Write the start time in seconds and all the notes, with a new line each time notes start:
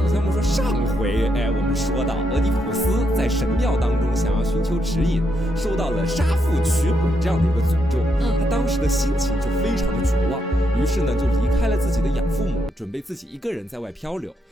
Already playing: C#2 E3 G#3 C#4 G#4
0.44 F#1 F#3 A3 A4
1.16 F#1
2.36 A1 E3
2.84 A1
3.56 A1
3.80 A1
4.28 E1 E3 D#4 G#4 B4
5.00 E1
6.20 C#2 C#4 C#5
6.68 C#2
7.40 C#2
7.64 C#2
8.12 F#1 F#3 A4
8.84 F#1
10.04 A1 E3
10.52 A1
11.24 A1
11.48 A1
11.96 E1 E3 D#4 G#4 B4